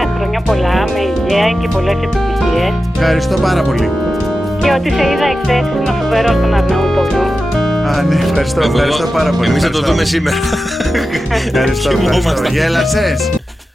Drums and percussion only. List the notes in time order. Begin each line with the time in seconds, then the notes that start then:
0.46 snare, hi-hat pedal, ride
0.74 kick
0.88 snare, hi-hat pedal, ride
1.16 kick, ride
1.30 snare, ride
1.57 kick
1.71 hi-hat pedal, ride
2.13 ride
2.40 kick, crash
2.95 hi-hat pedal, ride
3.23 ride
3.37 hi-hat pedal, ride
3.65 ride
3.78 ride
4.20 ride
4.61 hi-hat pedal, ride
4.89 kick, crash
5.45 hi-hat pedal, ride
5.86 hi-hat pedal, ride
6.00 snare
6.14 snare
6.28 ride
6.56 kick
6.69 ride
7.10 hi-hat pedal, ride
7.38 ride
7.52 ride
7.94 hi-hat pedal, ride
8.21 snare, ride
8.35 hi-hat pedal, ride
8.63 ride
8.90 snare
9.04 snare
9.18 snare, hi-hat pedal
9.32 snare
9.46 snare
9.60 snare
9.88 kick, crash
10.30 snare
10.43 hi-hat pedal, ride
10.85 hi-hat pedal, ride
10.98 snare
11.12 snare
11.26 ride
11.67 hi-hat pedal, ride
11.96 snare, ride
12.08 ride
12.50 ride
12.78 snare
12.91 hi-hat pedal, ride
13.05 snare
13.19 snare, ride
13.32 hi-hat pedal, ride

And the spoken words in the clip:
χρόνια πολλά, με υγεία και πολλές επιτυχίες. Ευχαριστώ πάρα πολύ. Και ότι σε είδα εχθές ήσουν φοβερό στον Αρναούτογλου. Α, ναι, ευχαριστώ, Ε, ευχαριστώ εγώ- πάρα πολύ. Εμείς θα το ευχαριστώ. δούμε σήμερα. Ευχαριστώ, Κοιμόμασταν. ευχαριστώ. Γέλασες;